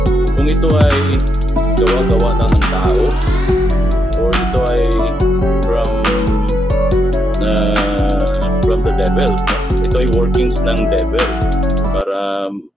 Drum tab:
HH |x-----------x-----------x-----------x-----------x-----------x---x---x---x---x---x---------------|x-----------------------x-----------x---x---x---x-----------x--x--x--x--x--x--x--x--o-----------|x-----------x-----------x-----------x-----------x-----------x-----x-----x---x---x---------------|x-----------------------x-----------o-----------x-----------x-----------x-----------x-----------|
CP |------------------------------------------------x-----------------------------------------------|------x-----------------------------------------x-----------------------------------------------|------------------------------------------------x-----------------------------------------------|------------------------------------------------x-----------------------------------------------|
BD |------------------------------------------o-----------------------------------------------------|------------------------------------------o-----------------------------------------------------|------------------------------------------------------------------------------------------------|------------------------------------------------------------------------------------------------|

HH |x-----------x-----------x-----------x-----------x-----------x-----x-----x---x---x---------------|x-----------------------x-----------x-----x-----x-----------x---x---x---x--x--x--x--x-----------|x-----------x-----------x-----------x-----------x-----------x-----x-----x---x---x---------------|
CP |------------------------------------------------x-----------------------------------------------|------------------------------------------------x-----------------------------------------------|------------------------------------------------x-----------------------------------------------|
BD |------------------------------------------------------------------------------------------------|------------------------------------------------------------------------------------------------|------------------------------------------------------------------------------------------------|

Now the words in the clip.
kung ito ay gawa-gawa lang ng tao or ito ay from uh, from the devil, no? Ito ay workings ng devil para